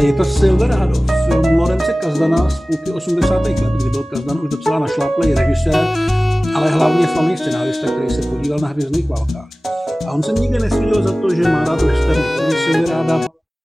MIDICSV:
0, 0, Header, 1, 6, 480
1, 0, Start_track
1, 0, Key_signature, 5, "minor"
1, 0, Tempo, 714286
1, 243, Time_signature, 4, 2, 24, 8
1, 8916, End_track
2, 0, Start_track
2, 0, Title_t, "Alto saxophone"
2, 0, Program_c, 0, 65
2, 3852, Note_on_c, 0, 66, 101
2, 4002, Note_on_c, 0, 64, 102
2, 4012, Note_off_c, 0, 66, 0
2, 4089, Note_on_c, 0, 66, 107
2, 4099, Note_off_c, 0, 64, 0
2, 4302, Note_off_c, 0, 66, 0
2, 4302, Note_on_c, 0, 66, 61
2, 4329, Note_on_c, 0, 64, 92
2, 4339, Note_off_c, 0, 66, 0
2, 4566, Note_off_c, 0, 64, 0
2, 4574, Note_on_c, 0, 66, 95
2, 4933, Note_off_c, 0, 66, 0
2, 4970, Note_on_c, 0, 63, 85
2, 5415, Note_off_c, 0, 63, 0
2, 7693, Note_on_c, 0, 66, 84
2, 7844, Note_on_c, 0, 70, 97
2, 7854, Note_off_c, 0, 66, 0
2, 8169, Note_on_c, 0, 71, 101
2, 8179, Note_off_c, 0, 70, 0
2, 8321, Note_on_c, 0, 73, 96
2, 8331, Note_off_c, 0, 71, 0
2, 8412, Note_on_c, 0, 70, 101
2, 8422, Note_off_c, 0, 73, 0
2, 8559, Note_off_c, 0, 70, 0
2, 8562, Note_on_c, 0, 68, 77
2, 8600, Note_off_c, 0, 68, 0
2, 8650, Note_on_c, 0, 66, 88
2, 8916, Note_off_c, 0, 66, 0
2, 8916, End_track
3, 0, Start_track
3, 0, Title_t, "Upright piano"
3, 0, Program_c, 1, 0
3, 0, Note_on_c, 1, 46, 51
3, 0, Note_on_c, 1, 56, 55
3, 0, Note_on_c, 1, 64, 63
3, 0, Note_on_c, 1, 68, 114
3, 214, Note_off_c, 1, 56, 0
3, 216, Note_off_c, 1, 46, 0
3, 217, Note_off_c, 1, 64, 0
3, 237, Note_on_c, 1, 56, 56
3, 241, Note_on_c, 1, 61, 58
3, 245, Note_on_c, 1, 51, 68
3, 611, Note_off_c, 1, 68, 0
3, 731, Note_on_c, 1, 75, 99
3, 881, Note_on_c, 1, 73, 99
3, 883, Note_off_c, 1, 75, 0
3, 914, Note_off_c, 1, 73, 0
3, 967, Note_on_c, 1, 76, 98
3, 1188, Note_off_c, 1, 76, 0
3, 1210, Note_on_c, 1, 75, 105
3, 1429, Note_off_c, 1, 56, 0
3, 1432, Note_off_c, 1, 61, 0
3, 1439, Note_on_c, 1, 56, 53
3, 1442, Note_on_c, 1, 61, 52
3, 1445, Note_on_c, 1, 63, 62
3, 1657, Note_off_c, 1, 56, 0
3, 1658, Note_off_c, 1, 61, 0
3, 1660, Note_off_c, 1, 63, 0
3, 2137, Note_off_c, 1, 51, 0
3, 2158, Note_on_c, 1, 55, 60
3, 2162, Note_on_c, 1, 61, 54
3, 2168, Note_on_c, 1, 63, 68
3, 2170, Note_on_c, 1, 73, 105
3, 2195, Note_off_c, 1, 75, 0
3, 2503, Note_off_c, 1, 55, 0
3, 2505, Note_off_c, 1, 61, 0
3, 2508, Note_off_c, 1, 63, 0
3, 3130, Note_on_c, 1, 69, 94
3, 3155, Note_off_c, 1, 73, 0
3, 3277, Note_on_c, 1, 71, 88
3, 3282, Note_off_c, 1, 69, 0
3, 3366, Note_on_c, 1, 73, 91
3, 3367, Note_off_c, 1, 71, 0
3, 3605, Note_on_c, 1, 76, 90
3, 3612, Note_off_c, 1, 73, 0
3, 3827, Note_off_c, 1, 76, 0
3, 4559, Note_on_c, 1, 59, 62
3, 4560, Note_on_c, 1, 63, 57
3, 4564, Note_on_c, 1, 66, 58
3, 4568, Note_on_c, 1, 68, 60
3, 4611, Note_on_c, 1, 70, 68
3, 4620, Note_off_c, 1, 68, 0
3, 4922, Note_off_c, 1, 59, 0
3, 4923, Note_off_c, 1, 63, 0
3, 4924, Note_off_c, 1, 66, 0
3, 4948, Note_off_c, 1, 70, 0
3, 5281, Note_on_c, 1, 59, 72
3, 5285, Note_on_c, 1, 63, 68
3, 5285, Note_on_c, 1, 66, 66
3, 5289, Note_on_c, 1, 70, 84
3, 5643, Note_off_c, 1, 59, 0
3, 5645, Note_off_c, 1, 63, 0
3, 5645, Note_off_c, 1, 66, 0
3, 5647, Note_off_c, 1, 70, 0
3, 6482, Note_on_c, 1, 78, 69
3, 6487, Note_on_c, 1, 73, 53
3, 6626, Note_off_c, 1, 78, 0
3, 6629, Note_off_c, 1, 73, 0
3, 6632, Note_on_c, 1, 76, 65
3, 6637, Note_on_c, 1, 71, 59
3, 6861, Note_off_c, 1, 76, 0
3, 6864, Note_off_c, 1, 71, 0
3, 6874, Note_on_c, 1, 73, 63
3, 6879, Note_on_c, 1, 68, 56
3, 7102, Note_off_c, 1, 73, 0
3, 7105, Note_off_c, 1, 68, 0
3, 7197, Note_on_c, 1, 58, 84
3, 7198, Note_on_c, 1, 61, 78
3, 7201, Note_on_c, 1, 64, 81
3, 7205, Note_on_c, 1, 68, 93
3, 7885, Note_off_c, 1, 58, 0
3, 7885, Note_off_c, 1, 61, 0
3, 7887, Note_off_c, 1, 64, 0
3, 7889, Note_off_c, 1, 68, 0
3, 7913, Note_on_c, 1, 61, 70
3, 7916, Note_on_c, 1, 62, 51
3, 7921, Note_on_c, 1, 66, 63
3, 7923, Note_on_c, 1, 68, 78
3, 7960, Note_on_c, 1, 63, 64
3, 7975, Note_off_c, 1, 62, 0
3, 8602, Note_off_c, 1, 61, 0
3, 8606, Note_off_c, 1, 66, 0
3, 8608, Note_off_c, 1, 68, 0
3, 8626, Note_off_c, 1, 63, 0
3, 8916, End_track
4, 0, Start_track
4, 0, Title_t, "Trombone"
4, 0, Program_c, 2, 57
4, 7679, Note_on_c, 2, 46, 67
4, 7834, Note_on_c, 2, 49, 77
4, 7844, Note_off_c, 2, 46, 0
4, 8159, Note_on_c, 2, 51, 88
4, 8169, Note_off_c, 2, 49, 0
4, 8315, Note_on_c, 2, 52, 80
4, 8325, Note_off_c, 2, 51, 0
4, 8408, Note_on_c, 2, 49, 84
4, 8418, Note_off_c, 2, 52, 0
4, 8557, Note_off_c, 2, 49, 0
4, 8561, Note_on_c, 2, 47, 69
4, 8600, Note_off_c, 2, 47, 0
4, 8656, Note_on_c, 2, 47, 85
4, 8916, Note_off_c, 2, 47, 0
4, 8916, End_track
5, 0, Start_track
5, 0, Title_t, "Upright bass"
5, 0, Program_c, 3, 32
5, 0, Note_on_c, 3, 36, 100
5, 215, Note_off_c, 3, 36, 0
5, 240, Note_on_c, 3, 35, 109
5, 1175, Note_off_c, 3, 35, 0
5, 1594, Note_on_c, 3, 37, 93
5, 1673, Note_off_c, 3, 37, 0
5, 2161, Note_on_c, 3, 33, 112
5, 2376, Note_off_c, 3, 33, 0
5, 2402, Note_on_c, 3, 33, 97
5, 2616, Note_off_c, 3, 33, 0
5, 3514, Note_on_c, 3, 33, 98
5, 3605, Note_on_c, 3, 28, 105
5, 3615, Note_off_c, 3, 33, 0
5, 3818, Note_off_c, 3, 28, 0
5, 3843, Note_on_c, 3, 33, 88
5, 4057, Note_off_c, 3, 33, 0
5, 4083, Note_on_c, 3, 32, 100
5, 4297, Note_off_c, 3, 32, 0
5, 5437, Note_on_c, 3, 34, 85
5, 5650, Note_off_c, 3, 34, 0
5, 6003, Note_on_c, 3, 37, 95
5, 6217, Note_off_c, 3, 37, 0
5, 6962, Note_on_c, 3, 30, 90
5, 7311, Note_off_c, 3, 30, 0
5, 7350, Note_on_c, 3, 32, 85
5, 7431, Note_off_c, 3, 32, 0
5, 7675, Note_on_c, 3, 34, 89
5, 7813, Note_off_c, 3, 34, 0
5, 7918, Note_on_c, 3, 35, 91
5, 8134, Note_off_c, 3, 35, 0
5, 8916, End_track
6, 0, Start_track
6, 0, Title_t, "Drums"
6, 3, Note_on_c, 9, 64, 62
6, 3, Note_on_c, 9, 82, 41
6, 71, Note_off_c, 9, 64, 0
6, 71, Note_off_c, 9, 82, 0
6, 157, Note_on_c, 9, 82, 51
6, 224, Note_off_c, 9, 82, 0
6, 245, Note_on_c, 9, 82, 77
6, 312, Note_off_c, 9, 82, 0
6, 397, Note_on_c, 9, 82, 45
6, 464, Note_off_c, 9, 82, 0
6, 482, Note_on_c, 9, 63, 52
6, 482, Note_on_c, 9, 82, 49
6, 549, Note_off_c, 9, 63, 0
6, 549, Note_off_c, 9, 82, 0
6, 634, Note_on_c, 9, 82, 51
6, 701, Note_off_c, 9, 82, 0
6, 724, Note_on_c, 9, 82, 61
6, 791, Note_off_c, 9, 82, 0
6, 878, Note_on_c, 9, 63, 66
6, 878, Note_on_c, 9, 82, 50
6, 945, Note_off_c, 9, 63, 0
6, 945, Note_off_c, 9, 82, 0
6, 966, Note_on_c, 9, 64, 74
6, 966, Note_on_c, 9, 82, 49
6, 1033, Note_off_c, 9, 64, 0
6, 1033, Note_off_c, 9, 82, 0
6, 1112, Note_on_c, 9, 63, 63
6, 1112, Note_on_c, 9, 82, 46
6, 1179, Note_off_c, 9, 63, 0
6, 1179, Note_off_c, 9, 82, 0
6, 1206, Note_on_c, 9, 82, 59
6, 1273, Note_off_c, 9, 82, 0
6, 1357, Note_on_c, 9, 82, 51
6, 1424, Note_off_c, 9, 82, 0
6, 1444, Note_on_c, 9, 82, 51
6, 1511, Note_off_c, 9, 82, 0
6, 1591, Note_on_c, 9, 63, 74
6, 1591, Note_on_c, 9, 82, 53
6, 1658, Note_off_c, 9, 63, 0
6, 1658, Note_off_c, 9, 82, 0
6, 1681, Note_on_c, 9, 82, 64
6, 1748, Note_off_c, 9, 82, 0
6, 1828, Note_on_c, 9, 82, 49
6, 1895, Note_off_c, 9, 82, 0
6, 1920, Note_on_c, 9, 64, 59
6, 1920, Note_on_c, 9, 82, 45
6, 1988, Note_off_c, 9, 64, 0
6, 1988, Note_off_c, 9, 82, 0
6, 2072, Note_on_c, 9, 82, 49
6, 2140, Note_off_c, 9, 82, 0
6, 2164, Note_on_c, 9, 82, 70
6, 2231, Note_off_c, 9, 82, 0
6, 2315, Note_on_c, 9, 82, 48
6, 2382, Note_off_c, 9, 82, 0
6, 2397, Note_on_c, 9, 63, 49
6, 2397, Note_on_c, 9, 82, 49
6, 2465, Note_off_c, 9, 63, 0
6, 2465, Note_off_c, 9, 82, 0
6, 2552, Note_on_c, 9, 82, 54
6, 2619, Note_off_c, 9, 82, 0
6, 2643, Note_on_c, 9, 82, 64
6, 2710, Note_off_c, 9, 82, 0
6, 2790, Note_on_c, 9, 63, 75
6, 2790, Note_on_c, 9, 82, 50
6, 2858, Note_off_c, 9, 63, 0
6, 2858, Note_off_c, 9, 82, 0
6, 2881, Note_on_c, 9, 64, 70
6, 2881, Note_on_c, 9, 82, 50
6, 2948, Note_off_c, 9, 64, 0
6, 2948, Note_off_c, 9, 82, 0
6, 3032, Note_on_c, 9, 63, 64
6, 3032, Note_on_c, 9, 82, 47
6, 3099, Note_off_c, 9, 63, 0
6, 3099, Note_off_c, 9, 82, 0
6, 3122, Note_on_c, 9, 82, 61
6, 3189, Note_off_c, 9, 82, 0
6, 3276, Note_on_c, 9, 82, 51
6, 3343, Note_off_c, 9, 82, 0
6, 3363, Note_on_c, 9, 82, 50
6, 3430, Note_off_c, 9, 82, 0
6, 3510, Note_on_c, 9, 63, 72
6, 3510, Note_on_c, 9, 82, 55
6, 3577, Note_off_c, 9, 63, 0
6, 3577, Note_off_c, 9, 82, 0
6, 3601, Note_on_c, 9, 82, 70
6, 3669, Note_off_c, 9, 82, 0
6, 3750, Note_on_c, 9, 82, 50
6, 3817, Note_off_c, 9, 82, 0
6, 3844, Note_on_c, 9, 64, 63
6, 3844, Note_on_c, 9, 82, 48
6, 3911, Note_off_c, 9, 64, 0
6, 3911, Note_off_c, 9, 82, 0
6, 3996, Note_on_c, 9, 82, 50
6, 4063, Note_off_c, 9, 82, 0
6, 4086, Note_on_c, 9, 82, 72
6, 4154, Note_off_c, 9, 82, 0
6, 4239, Note_on_c, 9, 82, 43
6, 4306, Note_off_c, 9, 82, 0
6, 4324, Note_on_c, 9, 63, 43
6, 4324, Note_on_c, 9, 64, 63
6, 4324, Note_on_c, 9, 82, 43
6, 4391, Note_off_c, 9, 63, 0
6, 4391, Note_off_c, 9, 64, 0
6, 4391, Note_off_c, 9, 82, 0
6, 4479, Note_on_c, 9, 82, 46
6, 4546, Note_off_c, 9, 82, 0
6, 4566, Note_on_c, 9, 82, 60
6, 4633, Note_off_c, 9, 82, 0
6, 4717, Note_on_c, 9, 82, 47
6, 4785, Note_off_c, 9, 82, 0
6, 4805, Note_on_c, 9, 64, 63
6, 4805, Note_on_c, 9, 82, 45
6, 4872, Note_off_c, 9, 64, 0
6, 4872, Note_off_c, 9, 82, 0
6, 4953, Note_on_c, 9, 82, 42
6, 5020, Note_off_c, 9, 82, 0
6, 5047, Note_on_c, 9, 63, 37
6, 5047, Note_on_c, 9, 82, 55
6, 5114, Note_off_c, 9, 63, 0
6, 5114, Note_off_c, 9, 82, 0
6, 5199, Note_on_c, 9, 82, 49
6, 5266, Note_off_c, 9, 82, 0
6, 5287, Note_on_c, 9, 82, 48
6, 5354, Note_off_c, 9, 82, 0
6, 5435, Note_on_c, 9, 63, 69
6, 5435, Note_on_c, 9, 82, 47
6, 5502, Note_off_c, 9, 63, 0
6, 5502, Note_off_c, 9, 82, 0
6, 5524, Note_on_c, 9, 82, 64
6, 5591, Note_off_c, 9, 82, 0
6, 5671, Note_on_c, 9, 82, 42
6, 5738, Note_off_c, 9, 82, 0
6, 5764, Note_on_c, 9, 64, 61
6, 5764, Note_on_c, 9, 82, 43
6, 5831, Note_off_c, 9, 64, 0
6, 5831, Note_off_c, 9, 82, 0
6, 5917, Note_on_c, 9, 82, 46
6, 5985, Note_off_c, 9, 82, 0
6, 6005, Note_on_c, 9, 82, 67
6, 6073, Note_off_c, 9, 82, 0
6, 6156, Note_on_c, 9, 82, 46
6, 6223, Note_off_c, 9, 82, 0
6, 6242, Note_on_c, 9, 63, 45
6, 6242, Note_on_c, 9, 64, 60
6, 6242, Note_on_c, 9, 82, 42
6, 6309, Note_off_c, 9, 63, 0
6, 6309, Note_off_c, 9, 64, 0
6, 6309, Note_off_c, 9, 82, 0
6, 6394, Note_on_c, 9, 82, 47
6, 6461, Note_off_c, 9, 82, 0
6, 6483, Note_on_c, 9, 82, 56
6, 6550, Note_off_c, 9, 82, 0
6, 6637, Note_on_c, 9, 82, 48
6, 6704, Note_off_c, 9, 82, 0
6, 6724, Note_on_c, 9, 64, 68
6, 6724, Note_on_c, 9, 82, 46
6, 6792, Note_off_c, 9, 64, 0
6, 6792, Note_off_c, 9, 82, 0
6, 6872, Note_on_c, 9, 82, 42
6, 6939, Note_off_c, 9, 82, 0
6, 6963, Note_on_c, 9, 63, 39
6, 6963, Note_on_c, 9, 82, 59
6, 7030, Note_off_c, 9, 63, 0
6, 7030, Note_off_c, 9, 82, 0
6, 7120, Note_on_c, 9, 82, 48
6, 7187, Note_off_c, 9, 82, 0
6, 7204, Note_on_c, 9, 82, 44
6, 7271, Note_off_c, 9, 82, 0
6, 7350, Note_on_c, 9, 63, 66
6, 7350, Note_on_c, 9, 82, 44
6, 7417, Note_off_c, 9, 63, 0
6, 7417, Note_off_c, 9, 82, 0
6, 7439, Note_on_c, 9, 82, 66
6, 7506, Note_off_c, 9, 82, 0
6, 7589, Note_on_c, 9, 82, 44
6, 7656, Note_off_c, 9, 82, 0
6, 7679, Note_on_c, 9, 64, 54
6, 7679, Note_on_c, 9, 82, 43
6, 7746, Note_off_c, 9, 64, 0
6, 7746, Note_off_c, 9, 82, 0
6, 7833, Note_on_c, 9, 82, 47
6, 7900, Note_off_c, 9, 82, 0
6, 7923, Note_on_c, 9, 82, 68
6, 7990, Note_off_c, 9, 82, 0
6, 8072, Note_on_c, 9, 82, 43
6, 8139, Note_off_c, 9, 82, 0
6, 8157, Note_on_c, 9, 63, 46
6, 8157, Note_on_c, 9, 64, 62
6, 8157, Note_on_c, 9, 82, 48
6, 8224, Note_off_c, 9, 63, 0
6, 8224, Note_off_c, 9, 64, 0
6, 8224, Note_off_c, 9, 82, 0
6, 8309, Note_on_c, 9, 82, 48
6, 8376, Note_off_c, 9, 82, 0
6, 8401, Note_on_c, 9, 82, 57
6, 8468, Note_off_c, 9, 82, 0
6, 8552, Note_on_c, 9, 82, 46
6, 8619, Note_off_c, 9, 82, 0
6, 8642, Note_on_c, 9, 64, 68
6, 8642, Note_on_c, 9, 82, 49
6, 8709, Note_off_c, 9, 64, 0
6, 8709, Note_off_c, 9, 82, 0
6, 8792, Note_on_c, 9, 82, 41
6, 8859, Note_off_c, 9, 82, 0
6, 8884, Note_on_c, 9, 63, 43
6, 8884, Note_on_c, 9, 82, 54
6, 8916, Note_off_c, 9, 63, 0
6, 8916, Note_off_c, 9, 82, 0
6, 8916, End_track
0, 0, End_of_file